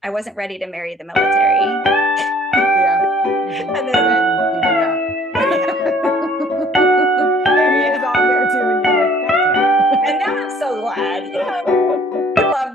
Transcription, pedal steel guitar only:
1.16 G5
1.66 F#5
1.86 A5
2.53 G5
3.94 F#5
4.63 E5
5.35 C#5
6.75 F#5
7.46 A5
8.15 F#5
8.84 F5
9.02 E5
9.29 F#5
9.54 G5
12.37 G4 E5

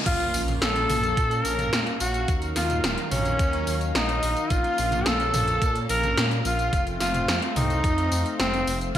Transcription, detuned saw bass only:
0.06 A#1
0.34 A#1
0.62 A#1
0.90 A#1
1.17 A#2
1.45 A#1
1.73 A#2
2.00 A#1
2.28 D#2
2.56 D#2
2.84 D#1
3.12 A#1
3.40 D#2
3.67 D#2
3.95 A#1
4.23 A#1
4.51 A#1
4.79 A#1
5.06 A#1
5.34 A#1
5.62 A#2
5.90 A#1
6.17 A#2
6.45 A#1
6.73 F1
7.01 F1
7.29 F2
7.56 C2
7.84 F2
8.12 F2
8.39 F1
8.67 F1

